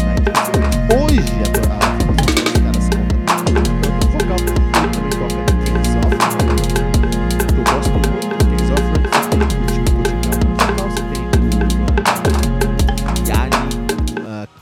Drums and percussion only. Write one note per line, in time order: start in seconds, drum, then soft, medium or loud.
0.17 kick loud
0.27 cross-stick medium
0.36 clap loud
0.36 closed hi-hat medium
0.45 shaker medium
0.54 cross-stick medium
0.54 closed hi-hat medium
0.63 clap soft
0.72 closed hi-hat medium
0.91 cross-stick medium
0.91 closed hi-hat medium
0.91 shaker soft
1.09 kick loud
1.09 closed hi-hat medium
1.18 cross-stick medium
1.27 closed hi-hat medium
1.45 closed hi-hat medium
1.54 cross-stick medium
1.54 shaker medium
1.63 kick loud
1.63 shaker soft
1.82 cross-stick medium
1.82 clap loud
1.82 closed hi-hat medium
2.00 closed hi-hat medium
2.00 high tom medium
2.18 cross-stick medium
2.18 closed hi-hat medium
2.18 mid tom medium
2.23 closed hi-hat medium
2.28 kick medium
2.28 snare medium
2.28 closed hi-hat medium
2.32 closed hi-hat soft
2.37 snare loud
2.37 closed hi-hat medium
2.46 cross-stick medium
2.46 snare medium
2.55 kick loud
2.55 cross-stick medium
2.55 closed hi-hat medium
2.74 closed hi-hat medium
2.92 cross-stick medium
2.92 closed hi-hat medium
3.10 kick loud
3.29 clap loud
3.29 closed hi-hat medium
3.38 shaker medium
3.47 closed hi-hat medium
3.56 cross-stick medium
3.56 clap soft
3.65 closed hi-hat medium
3.83 cross-stick medium
3.83 closed hi-hat medium
3.83 shaker soft
4.01 kick loud
4.01 closed hi-hat medium
4.20 cross-stick medium
4.20 closed hi-hat medium
4.38 closed hi-hat medium
4.47 cross-stick medium
4.47 shaker medium
4.56 kick loud
4.75 clap loud
4.75 closed hi-hat medium
4.84 cross-stick medium
4.93 closed hi-hat medium
5.12 cross-stick medium
5.12 closed hi-hat medium
5.30 closed hi-hat medium
5.48 kick loud
5.48 cross-stick medium
5.48 closed hi-hat medium
5.66 closed hi-hat medium
5.75 cross-stick medium
5.84 closed hi-hat medium
6.03 kick loud
6.12 cross-stick medium
6.21 clap loud
6.21 closed hi-hat medium
6.31 shaker medium
6.40 cross-stick medium
6.40 closed hi-hat medium
6.49 clap soft
6.58 closed hi-hat medium
6.64 closed hi-hat medium
6.70 closed hi-hat medium
6.76 cross-stick medium
6.76 closed hi-hat medium
6.76 shaker soft
6.94 kick loud
6.94 closed hi-hat medium
7.03 cross-stick medium
7.12 closed hi-hat medium
7.31 closed hi-hat medium
7.40 cross-stick medium
7.40 shaker medium
7.49 kick loud
7.49 shaker soft
7.67 cross-stick medium
7.67 clap loud
7.67 closed hi-hat medium
7.85 closed hi-hat medium
8.04 cross-stick medium
8.04 closed hi-hat medium
8.22 closed hi-hat medium
8.31 cross-stick medium
8.40 kick loud
8.40 cross-stick medium
8.40 closed hi-hat medium
8.59 closed hi-hat medium
8.77 cross-stick medium
8.77 closed hi-hat medium
8.95 kick loud
9.05 cross-stick medium
9.13 clap loud
9.13 closed hi-hat medium
9.23 shaker medium
9.32 closed hi-hat medium
9.41 cross-stick medium
9.41 clap soft
9.50 closed hi-hat medium
9.68 cross-stick medium
9.68 closed hi-hat medium
9.68 shaker soft
9.87 kick loud
9.87 closed hi-hat medium
10.05 cross-stick medium
10.05 closed hi-hat medium
10.23 closed hi-hat medium
10.32 cross-stick medium
10.32 shaker medium
10.41 kick loud
10.60 clap loud
10.60 closed hi-hat medium
10.69 cross-stick medium
10.78 closed hi-hat medium
10.97 cross-stick medium
10.97 closed hi-hat medium
11.15 closed hi-hat medium
11.33 kick loud
11.33 cross-stick medium
11.33 closed hi-hat medium
11.52 closed hi-hat medium
11.61 cross-stick medium
11.70 closed hi-hat medium
11.88 kick loud
11.98 cross-stick medium
12.07 clap loud
12.07 closed hi-hat medium
12.16 shaker medium
12.25 cross-stick medium
12.25 closed hi-hat medium
12.28 cross-stick soft
12.28 closed hi-hat medium
12.31 cross-stick soft
12.34 cross-stick soft
12.34 clap soft
12.34 closed hi-hat soft
12.37 cross-stick soft
12.37 closed hi-hat soft
12.40 cross-stick soft
12.40 closed hi-hat medium
12.61 cross-stick medium
12.61 closed hi-hat medium
12.61 shaker soft
12.79 kick loud
12.79 closed hi-hat medium
12.89 cross-stick medium
12.98 closed hi-hat medium
13.07 clap soft
13.16 closed hi-hat medium
13.25 shaker medium
13.34 kick loud
13.34 shaker soft
13.53 cross-stick medium
13.53 clap loud
13.53 closed hi-hat medium
13.71 closed hi-hat medium
13.89 cross-stick medium
13.89 closed hi-hat medium
13.99 kick medium
14.08 closed hi-hat medium
14.17 cross-stick medium